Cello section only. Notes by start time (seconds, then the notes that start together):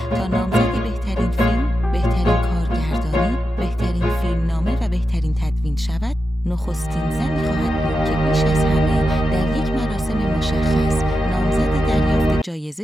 0.12 A#2
0.32 A#2
0.53 A#2
0.75 A#2
1.18 A#2
1.39 A#2
2.03 A#2
2.25 A#2
2.71 A#2
2.92 A#2
3.14 A#2
3.58 A#2
3.79 A#2
4.00 A#2
4.23 A#2
4.66 A#2
6.64 D#3
10.09 D#3